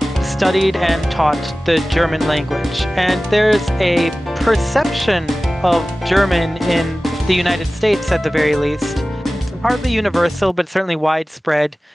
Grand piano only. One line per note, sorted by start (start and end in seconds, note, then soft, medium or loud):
0.00 0.43 F#5 medium
0.00 0.43 C6 medium
0.15 0.85 C#3 medium
0.15 0.37 F4 medium
0.15 0.37 G#4 medium
0.15 0.37 C5 medium
0.15 0.37 C#5 medium
0.15 0.37 G#5 loud
0.45 0.63 F4 medium
0.45 0.63 G#4 medium
0.45 0.63 C5 medium
0.45 0.63 C#5 medium
0.45 0.63 G#5 medium
0.74 0.98 F4 medium
0.74 0.98 G#4 medium
0.74 0.98 C5 medium
0.74 0.98 C#5 medium
0.74 0.98 D#5 loud
1.03 1.25 F4 medium
1.03 1.25 G#4 medium
1.03 1.25 C5 medium
1.03 1.25 C#5 medium
1.03 1.25 G5 loud
1.32 1.51 F4 medium
1.32 1.51 G#4 medium
1.32 1.51 C5 medium
1.32 1.51 C#5 medium
1.32 1.48 F5 medium
1.48 1.76 G#5 medium
1.48 1.75 C#6 medium
1.77 2.19 D#5 medium
1.77 2.19 G#5 medium
1.92 2.61 G2 medium
1.92 2.13 F4 medium
1.92 2.13 G4 medium
1.92 2.13 B4 medium
1.92 2.13 D5 medium
1.92 2.13 G5 medium
2.21 2.39 F4 medium
2.21 2.39 G4 medium
2.21 2.39 B4 medium
2.21 2.39 D5 medium
2.21 2.39 A5 medium
2.51 2.74 F4 medium
2.51 2.74 G4 medium
2.51 2.74 B4 medium
2.51 2.74 D5 medium
2.51 2.74 G5 loud
2.79 3.01 F4 medium
2.79 3.01 G4 medium
2.79 3.01 B4 medium
2.79 3.01 D5 medium
2.79 3.01 G5 loud
3.08 3.27 F4 medium
3.08 3.27 G4 medium
3.08 3.27 B4 medium
3.08 3.27 D5 medium
3.08 3.24 F5 medium
3.23 3.51 A5 medium
3.23 3.51 D6 medium
3.53 3.95 F5 medium
3.53 3.94 B5 medium
3.67 4.36 C3 medium
3.67 3.89 F4 medium
3.67 3.89 A#4 medium
3.67 3.89 C5 medium
3.67 3.89 D5 medium
3.67 3.89 G5 medium
3.96 4.15 F4 medium
3.96 4.14 A#4 medium
3.96 4.14 C5 medium
3.96 4.14 D5 medium
3.96 4.15 G5 loud
4.26 4.50 F4 medium
4.26 4.50 A#4 medium
4.26 4.50 C5 medium
4.26 4.50 D5 medium
4.26 4.50 A5 loud
4.56 4.77 F4 medium
4.56 4.77 A#4 medium
4.56 4.77 C5 medium
4.56 4.77 D5 medium
4.56 4.77 A5 loud
4.84 5.02 F4 medium
4.84 5.03 A#4 medium
4.84 5.03 C5 medium
4.84 5.00 D5 medium
4.84 5.00 F5 medium
4.99 5.27 G5 medium
4.99 5.27 C6 medium
5.28 5.71 D5 medium
5.28 5.42 G5 medium
5.43 5.65 F4 medium
5.43 5.65 A4 medium
5.43 5.65 C5 medium
5.43 5.65 E5 medium
5.43 5.65 G5 medium
5.72 5.90 F4 medium
5.72 5.90 A4 medium
5.72 5.91 C5 medium
5.72 5.90 E5 medium
5.72 5.91 A5 medium
6.01 6.25 F4 medium
6.01 6.25 A4 medium
6.01 6.25 C5 medium
6.01 6.25 E5 medium
6.01 6.26 G5 loud
6.31 6.53 F4 medium
6.31 6.53 A4 medium
6.31 6.53 C5 medium
6.31 6.53 E5 medium
6.31 6.53 G5 loud
6.60 6.79 F4 medium
6.60 6.79 A4 medium
6.60 6.79 C5 medium
6.60 6.79 E5 medium
6.60 6.76 A5 medium
6.75 7.03 D6 medium
6.75 7.03 G6 medium
7.04 7.47 G5 medium
7.04 7.46 C6 medium
7.19 7.53 E3 soft
7.19 7.53 G3 soft
7.19 7.54 A3 medium
7.93 8.09 C5 medium
8.08 8.38 E5 medium
8.37 8.42 C5 medium
8.53 8.83 C5 medium
8.82 8.97 G4 medium
8.95 9.66 D3 medium
8.95 9.66 A3 soft
8.95 9.66 C4 medium
8.95 9.24 A#4 medium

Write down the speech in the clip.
studied and taught the German language, and there's a perception of German in the United States, at the very least, mm-hmm. hardly universal, but certainly widespread,